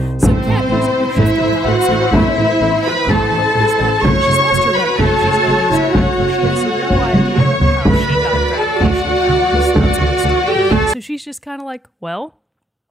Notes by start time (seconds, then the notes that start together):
Already playing: G4 G5
0.22 A1 A3 C4 E4 C5, taiko
0.47 A1 A3
0.70 A1 A3 E4 E5
1.17 A1 A3 E4 E5, taiko
1.41 A1 A3
1.66 A1 A3 F#4 F#5
1.89 A1 A3
2.13 A1 A3 B3 E4 E5 B5, taiko
2.37 A1 A3
2.61 A1 A3 E5
2.85 B4 B5
3.08 A1 A3 A4 A5, taiko
3.32 A1 A3
3.56 A1 A3 E4 A4
3.81 A1 A3
4.04 F#1 A3 F#4 C#5 C#6, taiko
4.28 F#1 A3
4.53 F#1 A3
4.75 B4 B5
4.99 F#1 A3 A4 A5, taiko
5.23 F#1 A3
5.47 F#1 A3
5.71 F#1 A3 E4 E5
5.95 F#1 A3 F#4 F#5, taiko
6.18 F#1 A3
6.42 F#1 B3
6.66 A3
6.89 F#1 C#4, taiko
7.14 F#1 B3, taiko high
7.36 F#1 A3 C#5 C#6, taiko mid
7.60 F#1 B3, taiko low
7.84 D2 A3 F#4 B4 D5 B5, taiko
8.09 D2 A3
8.33 D2 A3
8.56 A4 A5
8.80 D2 A3 F#4 F#5, taiko
9.04 D2 A3
9.27 D2 A3
9.52 D2 A3 B4
9.75 D2 A3 F#4 F#5, taiko
10.00 D2 A3
10.23 D2 A3
10.47 G4 A4 G5
10.71 D2 A3 A4 A5, taiko